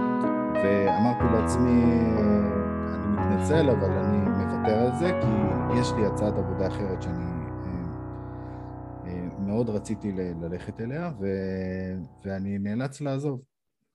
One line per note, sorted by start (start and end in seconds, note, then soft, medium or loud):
0.00 1.16 B2 medium
0.00 0.84 G#3 soft
0.00 1.16 B3 soft
0.23 1.17 D#4 soft
0.55 0.85 D#5 soft
0.87 1.17 G#5 medium
1.20 3.14 E2 medium
1.51 2.80 B2 soft
1.84 3.14 E3 soft
2.17 3.15 G#3 soft
3.18 5.31 F#2 soft
3.53 5.01 C#3 soft
3.88 5.42 F#3 soft
4.26 5.43 A#3 soft
4.64 5.02 F#5 soft
5.05 5.44 C#5 soft
5.23 9.62 B1 soft
5.32 9.72 F#2 soft
5.41 9.81 D#3 soft
5.51 9.90 B3 soft
5.60 9.99 F#4 soft
5.70 10.09 B4 soft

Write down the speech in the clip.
ואמרתי לעצמי, אני מתנצל, אבל אני מוותר על זה, כי יש לי הצעת עבודה אחרת שאני אה, אה, מאוד רציתי ללכת אליה, ו... ואני נאלץ לעזוב.